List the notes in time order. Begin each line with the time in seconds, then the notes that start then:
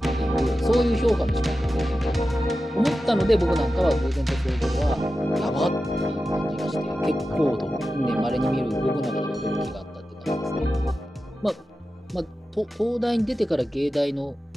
Already playing: C2 D#3 A#3 C4 G4
0.03 snare, ride
0.38 C2, ride
0.59 ride
0.73 ride
1.07 D#3 A#3 C4, ride
1.11 G4
1.29 kick
1.44 snare, ride
1.64 kick
1.79 snare, ride
2.01 snare
2.12 D#3 A#3 C4, kick, ride
2.17 A#4
2.50 ride
2.85 snare, ride
3.20 C2, kick, ride
3.41 ride
3.56 ride
3.91 ride
4.11 ride
4.27 snare, ride
4.49 snare
4.61 D#3 A#3 C4 G4, open hi-hat
4.82 kick
4.96 D#3 G#3 C4
5.00 F4
6.72 D#3 G#3 C4
6.77 F4
7.78 D#3 G#3 C4
7.82 G4
10.26 D#3 G#3 C4 F4
10.59 C2 D#3 A#3
10.64 C4 G4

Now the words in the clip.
ていうそういう評価の仕方はできるなと思ったので僕なんかは偶然と想像はやばっていう感じがして結構近年まれに見る僕の中では驚きがあったって感じですね。まあまあ、と東大に出てから芸大の